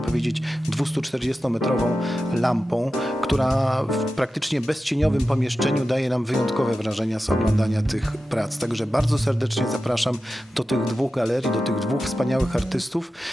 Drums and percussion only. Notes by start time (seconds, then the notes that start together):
0.08 closed hi-hat
0.65 closed hi-hat
1.22 closed hi-hat
1.79 closed hi-hat
2.18 closed hi-hat
2.36 closed hi-hat
2.94 closed hi-hat
3.33 closed hi-hat
3.50 closed hi-hat
4.07 closed hi-hat
4.46 closed hi-hat
4.63 closed hi-hat
5.19 closed hi-hat
5.77 closed hi-hat
6.34 closed hi-hat
6.73 closed hi-hat
6.91 closed hi-hat
7.47 closed hi-hat
8.04 closed hi-hat
8.60 closed hi-hat
9.00 closed hi-hat
9.17 closed hi-hat
9.74 closed hi-hat
10.13 closed hi-hat
10.30 closed hi-hat
10.87 closed hi-hat
11.26 closed hi-hat
11.43 closed hi-hat
12.00 closed hi-hat
12.40 closed hi-hat
12.58 closed hi-hat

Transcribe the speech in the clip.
powiedzieć 240-metrową lampą, która w praktycznie bezcieniowym pomieszczeniu daje nam wyjątkowe wrażenia z oglądania tych prac. Także bardzo serdecznie zapraszam do tych dwóch galerii, do tych dwóch wspaniałych artystów,